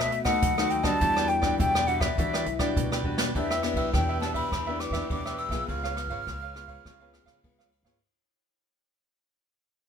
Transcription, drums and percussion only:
0.00 cross-stick medium
0.12 closed hi-hat medium
0.25 kick medium
0.25 cross-stick medium
0.25 closed hi-hat soft
0.42 kick loud
0.42 closed hi-hat medium
0.58 cross-stick medium
0.58 closed hi-hat soft
0.70 closed hi-hat medium
0.84 kick medium
0.84 cross-stick medium
1.01 kick medium
1.01 closed hi-hat medium
1.17 cross-stick medium
1.29 closed hi-hat soft
1.42 kick medium
1.42 cross-stick medium
1.60 kick medium
1.60 closed hi-hat medium
1.75 cross-stick medium
1.75 closed hi-hat soft
1.87 closed hi-hat soft
2.01 kick medium
2.01 cross-stick medium
2.18 kick medium
2.18 closed hi-hat medium
2.34 cross-stick medium
2.46 closed hi-hat soft
2.59 kick medium
2.59 cross-stick medium
2.59 closed hi-hat soft
2.77 kick medium
2.77 closed hi-hat medium
2.92 cross-stick medium
3.05 kick soft
3.18 snare medium
3.35 kick medium
3.35 ride soft
3.50 cross-stick medium
3.63 cross-stick medium
3.63 ride soft
3.76 kick medium
3.76 ride soft
3.94 kick medium
3.94 cross-stick medium
3.94 ride soft
4.22 cross-stick medium
4.22 ride soft
4.35 kick medium
4.35 ride soft
4.52 kick medium
4.52 cross-stick medium
4.52 ride soft
4.80 cross-stick medium
4.80 ride soft
4.93 kick medium
4.93 cross-stick medium
4.93 ride soft
5.10 kick medium
5.10 ride soft
5.26 cross-stick medium
5.38 ride soft
5.51 kick medium
5.51 cross-stick medium
5.51 ride soft
5.69 kick medium
5.69 ride soft
5.84 cross-stick medium
5.97 cross-stick medium
5.97 ride soft
6.10 kick medium
6.10 ride soft
6.27 kick medium
6.27 cross-stick medium
6.27 ride soft
6.56 cross-stick medium
6.56 ride soft
6.68 kick medium
6.68 ride soft
6.86 kick medium
6.86 cross-stick medium
6.86 ride soft
7.13 cross-stick medium
7.13 ride soft
7.27 kick medium
7.27 cross-stick medium
7.27 ride soft
7.44 kick medium
7.44 ride soft
7.60 cross-stick medium
7.72 ride soft
7.85 kick medium
7.85 cross-stick medium
7.85 ride soft

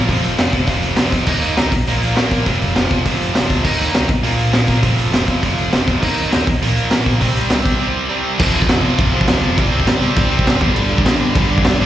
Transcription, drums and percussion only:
0.09 kick medium
0.09 open hi-hat medium
0.24 open hi-hat medium
0.38 snare loud
0.38 open hi-hat medium
0.53 kick medium
0.53 open hi-hat medium
0.67 kick medium
0.67 open hi-hat medium
0.83 open hi-hat medium
0.96 snare loud
0.96 open hi-hat medium
1.12 kick medium
1.12 open hi-hat medium
1.26 kick medium
1.26 crash loud
1.41 open hi-hat medium
1.57 snare loud
1.57 open hi-hat medium
1.72 kick loud
1.72 open hi-hat medium
1.87 open hi-hat medium
2.02 open hi-hat medium
2.16 snare loud
2.16 open hi-hat medium
2.31 kick medium
2.31 open hi-hat medium
2.46 kick loud
2.46 open hi-hat medium
2.61 open hi-hat medium
2.76 snare loud
2.76 open hi-hat medium
2.91 kick medium
2.91 open hi-hat medium
3.06 kick medium
3.06 open hi-hat medium
3.21 open hi-hat medium
3.35 snare loud
3.35 open hi-hat medium
3.50 kick medium
3.50 open hi-hat medium
3.65 kick medium
3.65 crash loud
3.80 open hi-hat medium
3.94 snare loud
3.94 open hi-hat medium
4.09 kick loud
4.09 open hi-hat medium
4.24 open hi-hat medium
4.39 open hi-hat medium
4.53 snare loud
4.53 open hi-hat medium
4.68 kick medium
4.68 open hi-hat medium
4.83 kick loud
4.83 open hi-hat medium
4.98 open hi-hat medium
5.13 snare loud
5.13 open hi-hat medium
5.28 kick medium
5.28 open hi-hat medium
5.43 kick medium
5.43 open hi-hat medium
5.58 open hi-hat soft
5.73 snare loud
5.73 open hi-hat medium
5.88 kick medium
5.88 open hi-hat medium
6.03 kick medium
6.03 crash loud
6.17 open hi-hat medium
6.32 snare loud
6.32 open hi-hat medium
6.47 kick loud
6.47 open hi-hat medium
6.62 open hi-hat medium
6.76 open hi-hat medium
6.91 snare loud
6.91 open hi-hat medium
7.06 kick medium
7.06 open hi-hat medium
7.21 kick medium
7.21 open hi-hat medium
7.36 open hi-hat medium
7.50 snare loud
7.50 open hi-hat medium
7.66 kick medium
7.66 open hi-hat medium
8.40 kick loud
8.40 crash loud
8.40 crash medium
8.62 kick medium
8.69 snare loud
8.69 crash medium
8.99 kick loud
8.99 crash medium
9.21 kick medium
9.28 snare loud
9.28 crash medium
9.58 kick loud
9.58 crash medium
9.80 kick medium
9.87 snare loud
9.87 crash medium
10.16 kick loud
10.16 crash medium
10.39 kick medium
10.47 snare loud
10.47 crash medium
10.61 kick loud
10.76 crash medium
10.98 kick medium
11.06 snare loud
11.06 crash medium
11.35 kick loud
11.35 crash medium
11.58 kick medium
11.65 snare loud
11.65 crash medium

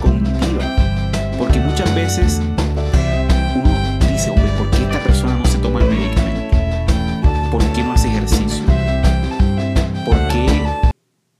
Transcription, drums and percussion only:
0.06 kick medium
0.06 snare soft
0.24 snare soft
0.33 snare soft
0.42 snare loud
0.42 hi-hat pedal medium
0.60 snare soft
0.77 kick loud
0.77 snare soft
0.95 snare soft
1.13 snare loud
1.13 hi-hat pedal medium
1.32 snare soft
1.40 snare soft
1.49 kick loud
1.49 snare soft
1.68 snare soft
1.77 snare soft
1.85 snare loud
1.85 hi-hat pedal medium
2.04 snare soft
2.22 kick loud
2.22 snare soft
2.40 snare soft
2.58 snare loud
2.58 hi-hat pedal medium
2.76 snare soft
2.85 snare soft
2.93 kick loud
2.93 snare soft
2.93 crash loud
3.11 snare soft
3.29 kick loud
3.29 snare loud
3.29 hi-hat pedal medium
3.47 snare soft
3.65 kick loud
3.65 snare soft
3.74 snare soft
3.83 snare soft
4.01 kick loud
4.01 snare loud
4.01 hi-hat pedal medium
4.18 snare soft
4.36 kick loud
4.36 snare soft
4.46 snare soft
4.55 snare soft
4.72 kick medium
4.72 snare loud
4.72 hi-hat pedal loud
4.90 snare soft
4.99 snare soft
5.08 kick loud
5.08 snare soft
5.26 snare soft
5.44 kick medium
5.44 snare loud
5.44 hi-hat pedal medium
5.63 snare soft
5.80 kick loud
5.80 snare soft
5.89 snare soft
5.98 snare soft
6.16 kick loud
6.16 snare loud
6.16 hi-hat pedal medium
6.35 snare soft
6.52 kick loud
6.52 snare soft
6.71 snare soft
6.88 kick loud
6.88 snare loud
6.88 hi-hat pedal medium
7.07 snare soft
7.24 kick loud
7.24 snare soft
7.34 snare soft
7.42 snare soft
7.60 kick medium
7.60 snare loud
7.60 hi-hat pedal medium
7.78 snare soft
7.96 kick loud
7.96 snare soft
8.05 snare soft
8.14 snare soft
8.32 kick medium
8.32 snare loud
8.32 hi-hat pedal medium
8.50 snare soft
8.59 snare soft
8.68 kick loud
8.68 snare soft
8.77 snare soft
8.86 snare soft
9.04 kick loud
9.04 snare loud
9.04 hi-hat pedal medium
9.22 snare soft
9.31 snare soft
9.40 kick loud
9.40 snare soft
9.58 snare soft
9.76 kick medium
9.76 snare loud
9.76 hi-hat pedal medium
9.94 snare soft
10.12 kick loud
10.12 snare soft
10.30 snare soft
10.47 kick medium
10.47 snare loud
10.47 hi-hat pedal medium
10.66 snare soft
10.83 kick loud
10.83 snare soft

